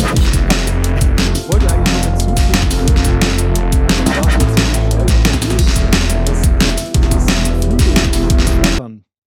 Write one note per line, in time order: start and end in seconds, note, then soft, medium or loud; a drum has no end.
0.00 0.15 F1 loud
0.00 0.12 B3 medium
0.00 0.12 E4 medium
0.00 0.12 G4 medium
0.00 0.12 E5 medium
0.08 snare medium
0.08 cabasa soft
0.16 0.49 F1 medium
0.16 5.55 C4 medium
0.16 5.55 F4 medium
0.16 5.55 A4 medium
0.16 2.85 F5 medium
0.16 kick loud
0.16 closed hi-hat medium
0.25 snare soft
0.33 kick medium
0.33 closed hi-hat medium
0.33 cabasa medium
0.50 1.34 F1 medium
0.50 snare loud
0.50 closed hi-hat medium
0.50 closed hi-hat loud
0.59 closed hi-hat soft
0.67 closed hi-hat medium
0.67 cabasa medium
0.84 closed hi-hat medium
1.01 kick loud
1.01 closed hi-hat medium
1.01 cabasa medium
1.18 snare loud
1.18 closed hi-hat medium
1.27 snare soft
1.35 closed hi-hat medium
1.35 open hi-hat medium
1.35 cabasa medium
1.44 closed hi-hat soft
1.52 2.86 F1 medium
1.52 kick loud
1.52 closed hi-hat loud
1.52 closed hi-hat medium
1.60 snare medium
1.60 snare soft
1.69 kick medium
1.69 closed hi-hat medium
1.69 cabasa medium
1.86 snare loud
1.86 closed hi-hat medium
1.94 snare medium
2.03 snare soft
2.03 closed hi-hat medium
2.03 cabasa medium
2.20 closed hi-hat medium
2.28 closed hi-hat soft
2.37 kick loud
2.37 snare soft
2.37 closed hi-hat medium
2.37 open hi-hat medium
2.37 cabasa medium
2.54 snare loud
2.54 closed hi-hat medium
2.62 kick medium
2.62 snare soft
2.71 snare soft
2.71 closed hi-hat medium
2.71 open hi-hat medium
2.71 cabasa medium
2.79 snare medium
2.88 3.20 F1 medium
2.88 8.78 E5 medium
2.88 kick loud
2.88 closed hi-hat medium
2.88 closed hi-hat loud
2.96 snare soft
3.05 kick medium
3.05 closed hi-hat medium
3.05 cabasa medium
3.21 4.05 F1 medium
3.21 snare loud
3.21 closed hi-hat medium
3.21 closed hi-hat loud
3.30 closed hi-hat soft
3.38 closed hi-hat medium
3.38 cabasa medium
3.55 closed hi-hat medium
3.55 closed hi-hat loud
3.72 kick loud
3.72 closed hi-hat medium
3.72 cabasa medium
3.89 snare loud
3.89 closed hi-hat medium
3.98 snare soft
4.06 4.39 C2 loud
4.06 snare loud
4.06 closed hi-hat medium
4.06 open hi-hat medium
4.06 cabasa medium
4.15 snare loud
4.15 closed hi-hat medium
4.23 kick loud
4.23 closed hi-hat medium
4.23 closed hi-hat loud
4.32 snare medium
4.32 snare soft
4.32 cabasa soft
4.40 5.57 A1 loud
4.40 kick medium
4.40 snare loud
4.40 closed hi-hat medium
4.40 cabasa medium
4.49 closed hi-hat soft
4.57 snare loud
4.57 closed hi-hat medium
4.57 closed hi-hat loud
4.66 snare medium
4.74 snare soft
4.74 closed hi-hat medium
4.74 cabasa medium
4.91 closed hi-hat loud
4.91 closed hi-hat medium
5.00 closed hi-hat soft
5.08 kick loud
5.08 snare soft
5.08 closed hi-hat medium
5.08 cabasa medium
5.25 snare loud
5.25 closed hi-hat medium
5.33 kick medium
5.33 snare loud
5.33 snare soft
5.33 closed hi-hat medium
5.33 cabasa soft
5.42 snare loud
5.42 snare soft
5.42 closed hi-hat medium
5.42 open hi-hat medium
5.42 cabasa medium
5.50 snare loud
5.50 closed hi-hat medium
5.50 cabasa soft
5.59 5.91 E1 loud
5.59 8.78 B3 medium
5.59 8.78 E4 medium
5.59 8.78 G4 medium
5.59 kick loud
5.59 closed hi-hat medium
5.59 closed hi-hat loud
5.59 crash medium
5.67 snare soft
5.76 kick medium
5.76 closed hi-hat medium
5.76 cabasa medium
5.93 6.76 E1 loud
5.93 snare loud
5.93 closed hi-hat medium
5.93 closed hi-hat loud
6.01 closed hi-hat soft
6.10 closed hi-hat medium
6.10 cabasa medium
6.27 closed hi-hat medium
6.43 kick loud
6.43 closed hi-hat medium
6.43 cabasa medium
6.60 snare loud
6.60 closed hi-hat medium
6.69 snare medium
6.77 closed hi-hat medium
6.77 open hi-hat medium
6.77 cabasa medium
6.86 closed hi-hat soft
6.94 8.29 E1 medium
6.94 kick loud
6.94 closed hi-hat medium
6.94 closed hi-hat loud
7.03 snare medium
7.03 snare soft
7.11 kick medium
7.11 closed hi-hat medium
7.11 cabasa medium
7.28 snare loud
7.28 closed hi-hat medium
7.37 snare medium
7.45 snare soft
7.45 closed hi-hat medium
7.45 cabasa medium
7.62 closed hi-hat medium
7.71 closed hi-hat soft
7.79 kick loud
7.79 snare soft
7.79 closed hi-hat medium
7.79 open hi-hat medium
7.79 cabasa medium
7.96 snare loud
7.96 closed hi-hat medium
8.04 kick medium
8.04 snare medium
8.13 snare soft
8.13 closed hi-hat medium
8.13 open hi-hat medium
8.13 cabasa medium
8.22 snare medium
8.30 8.62 E1 medium
8.30 kick loud
8.30 closed hi-hat medium
8.30 closed hi-hat loud
8.38 snare soft
8.47 kick medium
8.47 closed hi-hat medium
8.47 cabasa medium
8.64 8.78 E1 loud
8.64 snare loud
8.64 closed hi-hat medium
8.72 closed hi-hat soft